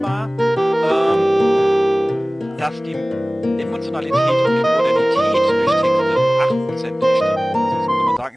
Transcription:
0, 0, Header, 1, 3, 480
1, 0, Start_track
1, 0, Tempo, 511073
1, 39, Time_signature, 4, 2, 24, 8
1, 7670, End_track
2, 0, Start_track
2, 0, Title_t, "Harmonica"
2, 0, Program_c, 0, 22
2, 372, Note_on_c, 0, 70, 78
2, 520, Note_off_c, 0, 70, 0
2, 532, Note_on_c, 0, 67, 72
2, 692, Note_on_c, 0, 70, 75
2, 706, Note_off_c, 0, 67, 0
2, 862, Note_on_c, 0, 67, 83
2, 876, Note_off_c, 0, 70, 0
2, 2246, Note_off_c, 0, 67, 0
2, 3876, Note_on_c, 0, 75, 91
2, 4041, Note_on_c, 0, 72, 83
2, 4055, Note_off_c, 0, 75, 0
2, 4194, Note_on_c, 0, 70, 73
2, 4208, Note_off_c, 0, 72, 0
2, 4346, Note_off_c, 0, 70, 0
2, 4354, Note_on_c, 0, 75, 93
2, 4514, Note_on_c, 0, 72, 82
2, 4528, Note_off_c, 0, 75, 0
2, 4678, Note_on_c, 0, 70, 77
2, 4692, Note_off_c, 0, 72, 0
2, 4828, Note_off_c, 0, 70, 0
2, 4845, Note_on_c, 0, 75, 86
2, 4992, Note_off_c, 0, 75, 0
2, 5015, Note_on_c, 0, 72, 89
2, 5164, Note_on_c, 0, 70, 80
2, 5178, Note_off_c, 0, 72, 0
2, 5312, Note_off_c, 0, 70, 0
2, 5324, Note_on_c, 0, 75, 89
2, 5469, Note_off_c, 0, 75, 0
2, 5475, Note_on_c, 0, 72, 77
2, 5645, Note_on_c, 0, 70, 85
2, 5659, Note_off_c, 0, 72, 0
2, 5793, Note_on_c, 0, 72, 98
2, 5807, Note_off_c, 0, 70, 0
2, 6089, Note_off_c, 0, 72, 0
2, 6603, Note_on_c, 0, 72, 96
2, 6754, Note_off_c, 0, 72, 0
2, 6769, Note_on_c, 0, 75, 77
2, 6911, Note_off_c, 0, 75, 0
2, 6917, Note_on_c, 0, 79, 74
2, 7071, Note_off_c, 0, 79, 0
2, 7086, Note_on_c, 0, 82, 84
2, 7392, Note_off_c, 0, 82, 0
2, 7403, Note_on_c, 0, 84, 81
2, 7588, Note_on_c, 0, 83, 108
2, 7602, Note_off_c, 0, 84, 0
2, 7670, Note_off_c, 0, 83, 0
2, 7670, End_track
3, 0, Start_track
3, 0, Title_t, "Steel-string acoustic guitar"
3, 0, Program_c, 1, 25
3, 59, Note_on_c, 1, 48, 72
3, 363, Note_on_c, 1, 58, 59
3, 527, Note_off_c, 1, 48, 0
3, 529, Note_on_c, 1, 52, 62
3, 841, Note_on_c, 1, 60, 55
3, 1012, Note_on_c, 1, 43, 66
3, 1308, Note_off_c, 1, 58, 0
3, 1312, Note_on_c, 1, 58, 56
3, 1476, Note_off_c, 1, 52, 0
3, 1480, Note_on_c, 1, 52, 61
3, 1939, Note_off_c, 1, 43, 0
3, 1958, Note_on_c, 1, 48, 67
3, 1987, Note_off_c, 1, 58, 0
3, 2260, Note_on_c, 1, 58, 56
3, 2288, Note_off_c, 1, 52, 0
3, 2288, Note_off_c, 1, 60, 0
3, 2426, Note_on_c, 1, 52, 68
3, 2433, Note_off_c, 1, 48, 0
3, 2758, Note_on_c, 1, 60, 57
3, 2921, Note_on_c, 1, 43, 64
3, 3218, Note_off_c, 1, 58, 0
3, 3222, Note_on_c, 1, 58, 58
3, 3393, Note_off_c, 1, 52, 0
3, 3397, Note_on_c, 1, 52, 57
3, 3853, Note_off_c, 1, 43, 0
3, 3879, Note_on_c, 1, 48, 71
3, 3908, Note_off_c, 1, 58, 0
3, 4199, Note_on_c, 1, 58, 61
3, 4227, Note_off_c, 1, 52, 0
3, 4227, Note_off_c, 1, 60, 0
3, 4353, Note_off_c, 1, 48, 0
3, 4373, Note_on_c, 1, 52, 69
3, 4686, Note_on_c, 1, 60, 56
3, 4848, Note_on_c, 1, 43, 67
3, 5144, Note_off_c, 1, 58, 0
3, 5156, Note_on_c, 1, 58, 58
3, 5310, Note_off_c, 1, 52, 0
3, 5321, Note_on_c, 1, 52, 63
3, 5775, Note_off_c, 1, 52, 0
3, 5779, Note_off_c, 1, 43, 0
3, 5780, Note_off_c, 1, 58, 0
3, 5785, Note_off_c, 1, 60, 0
3, 5793, Note_on_c, 1, 48, 68
3, 6104, Note_on_c, 1, 58, 60
3, 6273, Note_off_c, 1, 48, 0
3, 6279, Note_on_c, 1, 52, 62
3, 6591, Note_on_c, 1, 60, 61
3, 6763, Note_on_c, 1, 43, 62
3, 7064, Note_off_c, 1, 58, 0
3, 7080, Note_on_c, 1, 58, 57
3, 7236, Note_off_c, 1, 52, 0
3, 7247, Note_on_c, 1, 52, 55
3, 7670, Note_off_c, 1, 43, 0
3, 7670, Note_off_c, 1, 52, 0
3, 7670, Note_off_c, 1, 58, 0
3, 7670, Note_off_c, 1, 60, 0
3, 7670, End_track
0, 0, End_of_file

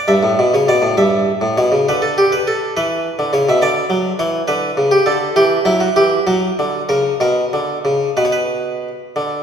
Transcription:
0, 0, Header, 1, 2, 480
1, 0, Start_track
1, 0, Key_signature, 2, "minor"
1, 0, Tempo, 596421
1, 64, Time_signature, 12, 3, 24, 8
1, 1984, Tempo, 581395
1, 4864, Tempo, 621762
1, 5824, Tempo, 653595
1, 7462, End_track
2, 0, Start_track
2, 0, Title_t, "Harpsichord"
2, 0, Program_c, 0, 6
2, 63, Note_on_c, 0, 43, 53
2, 64, Note_on_c, 0, 76, 78
2, 177, Note_off_c, 0, 43, 0
2, 182, Note_on_c, 0, 45, 47
2, 296, Note_off_c, 0, 45, 0
2, 315, Note_on_c, 0, 47, 54
2, 422, Note_off_c, 0, 47, 0
2, 422, Note_off_c, 0, 76, 0
2, 433, Note_on_c, 0, 49, 49
2, 439, Note_on_c, 0, 73, 69
2, 541, Note_off_c, 0, 49, 0
2, 549, Note_off_c, 0, 73, 0
2, 550, Note_on_c, 0, 47, 52
2, 553, Note_on_c, 0, 74, 73
2, 658, Note_off_c, 0, 47, 0
2, 660, Note_on_c, 0, 45, 46
2, 750, Note_off_c, 0, 74, 0
2, 773, Note_off_c, 0, 45, 0
2, 783, Note_on_c, 0, 43, 50
2, 786, Note_on_c, 0, 76, 78
2, 1043, Note_off_c, 0, 43, 0
2, 1138, Note_on_c, 0, 45, 54
2, 1195, Note_off_c, 0, 76, 0
2, 1256, Note_off_c, 0, 45, 0
2, 1268, Note_on_c, 0, 73, 75
2, 1269, Note_on_c, 0, 47, 53
2, 1382, Note_off_c, 0, 47, 0
2, 1383, Note_on_c, 0, 49, 54
2, 1472, Note_off_c, 0, 73, 0
2, 1499, Note_off_c, 0, 49, 0
2, 1518, Note_on_c, 0, 50, 57
2, 1518, Note_on_c, 0, 71, 72
2, 1626, Note_on_c, 0, 69, 72
2, 1632, Note_off_c, 0, 71, 0
2, 1746, Note_off_c, 0, 69, 0
2, 1753, Note_on_c, 0, 67, 77
2, 1869, Note_off_c, 0, 67, 0
2, 1870, Note_on_c, 0, 71, 77
2, 1986, Note_off_c, 0, 71, 0
2, 1992, Note_on_c, 0, 69, 80
2, 2027, Note_off_c, 0, 50, 0
2, 2192, Note_off_c, 0, 69, 0
2, 2233, Note_on_c, 0, 52, 61
2, 2233, Note_on_c, 0, 71, 86
2, 2486, Note_off_c, 0, 52, 0
2, 2582, Note_on_c, 0, 50, 54
2, 2693, Note_off_c, 0, 50, 0
2, 2698, Note_on_c, 0, 49, 58
2, 2702, Note_off_c, 0, 71, 0
2, 2702, Note_on_c, 0, 73, 83
2, 2810, Note_off_c, 0, 49, 0
2, 2818, Note_off_c, 0, 73, 0
2, 2827, Note_on_c, 0, 47, 61
2, 2832, Note_on_c, 0, 76, 78
2, 2935, Note_off_c, 0, 47, 0
2, 2936, Note_on_c, 0, 50, 66
2, 2940, Note_on_c, 0, 74, 91
2, 2943, Note_off_c, 0, 76, 0
2, 3107, Note_off_c, 0, 50, 0
2, 3167, Note_on_c, 0, 54, 60
2, 3341, Note_off_c, 0, 54, 0
2, 3410, Note_on_c, 0, 73, 87
2, 3412, Note_on_c, 0, 52, 65
2, 3414, Note_off_c, 0, 74, 0
2, 3584, Note_off_c, 0, 52, 0
2, 3644, Note_on_c, 0, 71, 88
2, 3649, Note_off_c, 0, 73, 0
2, 3649, Note_on_c, 0, 50, 66
2, 3822, Note_off_c, 0, 50, 0
2, 3890, Note_on_c, 0, 49, 57
2, 4005, Note_on_c, 0, 67, 77
2, 4007, Note_off_c, 0, 71, 0
2, 4063, Note_off_c, 0, 49, 0
2, 4127, Note_on_c, 0, 69, 83
2, 4128, Note_off_c, 0, 67, 0
2, 4130, Note_on_c, 0, 50, 57
2, 4304, Note_off_c, 0, 50, 0
2, 4370, Note_off_c, 0, 69, 0
2, 4375, Note_on_c, 0, 52, 68
2, 4375, Note_on_c, 0, 67, 91
2, 4549, Note_off_c, 0, 52, 0
2, 4581, Note_off_c, 0, 67, 0
2, 4615, Note_on_c, 0, 54, 61
2, 4617, Note_on_c, 0, 64, 87
2, 4740, Note_off_c, 0, 64, 0
2, 4740, Note_on_c, 0, 66, 77
2, 4795, Note_off_c, 0, 54, 0
2, 4865, Note_off_c, 0, 66, 0
2, 4870, Note_on_c, 0, 52, 60
2, 4871, Note_on_c, 0, 67, 81
2, 5039, Note_off_c, 0, 52, 0
2, 5070, Note_off_c, 0, 67, 0
2, 5106, Note_on_c, 0, 66, 76
2, 5107, Note_on_c, 0, 54, 60
2, 5276, Note_off_c, 0, 54, 0
2, 5356, Note_on_c, 0, 50, 54
2, 5523, Note_off_c, 0, 50, 0
2, 5582, Note_off_c, 0, 66, 0
2, 5586, Note_on_c, 0, 70, 73
2, 5589, Note_on_c, 0, 49, 52
2, 5762, Note_off_c, 0, 49, 0
2, 5791, Note_off_c, 0, 70, 0
2, 5829, Note_on_c, 0, 47, 50
2, 5833, Note_on_c, 0, 70, 72
2, 5998, Note_off_c, 0, 47, 0
2, 6071, Note_on_c, 0, 50, 50
2, 6239, Note_off_c, 0, 50, 0
2, 6302, Note_on_c, 0, 49, 50
2, 6438, Note_off_c, 0, 70, 0
2, 6475, Note_off_c, 0, 49, 0
2, 6537, Note_on_c, 0, 71, 54
2, 6540, Note_on_c, 0, 47, 47
2, 6595, Note_off_c, 0, 71, 0
2, 6596, Note_on_c, 0, 73, 46
2, 6652, Note_off_c, 0, 73, 0
2, 6652, Note_on_c, 0, 71, 54
2, 7060, Note_off_c, 0, 47, 0
2, 7266, Note_on_c, 0, 50, 48
2, 7439, Note_off_c, 0, 50, 0
2, 7462, Note_off_c, 0, 71, 0
2, 7462, End_track
0, 0, End_of_file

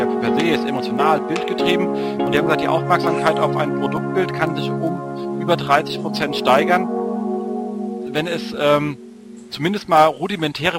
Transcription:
0, 0, Header, 1, 5, 480
1, 0, Start_track
1, 0, Key_signature, 6, "major"
1, 0, Tempo, 500000
1, 9994, End_track
2, 0, Start_track
2, 0, Title_t, "Synth keys"
2, 0, Program_c, 0, 88
2, 0, Note_on_c, 0, 58, 80
2, 0, Note_on_c, 0, 66, 78
2, 0, Note_on_c, 0, 68, 93
2, 142, Note_off_c, 0, 58, 0
2, 143, Note_off_c, 0, 66, 0
2, 144, Note_off_c, 0, 68, 0
2, 262, Note_on_c, 0, 58, 91
2, 265, Note_on_c, 0, 66, 76
2, 267, Note_on_c, 0, 68, 99
2, 711, Note_off_c, 0, 58, 0
2, 712, Note_off_c, 0, 66, 0
2, 713, Note_off_c, 0, 68, 0
2, 952, Note_on_c, 0, 58, 85
2, 955, Note_on_c, 0, 66, 80
2, 957, Note_on_c, 0, 68, 93
2, 1476, Note_off_c, 0, 58, 0
2, 1477, Note_off_c, 0, 66, 0
2, 1478, Note_off_c, 0, 68, 0
2, 1528, Note_on_c, 0, 61, 91
2, 1531, Note_on_c, 0, 65, 79
2, 1534, Note_on_c, 0, 68, 95
2, 1991, Note_off_c, 0, 61, 0
2, 1992, Note_off_c, 0, 65, 0
2, 1994, Note_off_c, 0, 68, 0
2, 2105, Note_on_c, 0, 61, 88
2, 2107, Note_on_c, 0, 65, 77
2, 2110, Note_on_c, 0, 68, 95
2, 2628, Note_off_c, 0, 61, 0
2, 2630, Note_off_c, 0, 65, 0
2, 2631, Note_off_c, 0, 68, 0
2, 2912, Note_on_c, 0, 61, 81
2, 2914, Note_on_c, 0, 65, 80
2, 2916, Note_on_c, 0, 68, 96
2, 3361, Note_off_c, 0, 61, 0
2, 3362, Note_off_c, 0, 65, 0
2, 3363, Note_off_c, 0, 68, 0
2, 9994, End_track
3, 0, Start_track
3, 0, Title_t, "Analog synth pad"
3, 0, Program_c, 1, 89
3, 0, Note_on_c, 1, 56, 77
3, 0, Note_on_c, 1, 58, 69
3, 0, Note_on_c, 1, 66, 89
3, 1498, Note_off_c, 1, 58, 0
3, 1498, Note_off_c, 1, 66, 0
3, 1532, Note_on_c, 1, 49, 75
3, 1532, Note_on_c, 1, 65, 85
3, 5410, Note_off_c, 1, 49, 0
3, 5410, Note_off_c, 1, 65, 0
3, 5411, Note_off_c, 1, 56, 0
3, 5450, Note_on_c, 1, 66, 83
3, 5451, Note_on_c, 1, 56, 77
3, 5451, Note_on_c, 1, 58, 68
3, 9223, Note_off_c, 1, 56, 0
3, 9223, Note_off_c, 1, 58, 0
3, 9223, Note_off_c, 1, 66, 0
3, 9994, End_track
4, 0, Start_track
4, 0, Title_t, "Downlifter"
4, 0, Program_c, 2, 103
4, 0, Note_on_c, 2, 60, 82
4, 1763, Note_off_c, 2, 60, 0
4, 9994, End_track
5, 0, Start_track
5, 0, Title_t, "Drums"
5, 379, Note_on_c, 9, 26, 107
5, 475, Note_off_c, 9, 26, 0
5, 1303, Note_on_c, 9, 26, 90
5, 1399, Note_off_c, 9, 26, 0
5, 9994, End_track
0, 0, End_of_file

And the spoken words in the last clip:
ja per se, ist emotional, bildgetrieben. Und die haben gesagt, die Aufmerksamkeit auf ein Produktbild kann sich um über 30 Prozent steigern, wenn es ähm, zumindest mal rudimentäre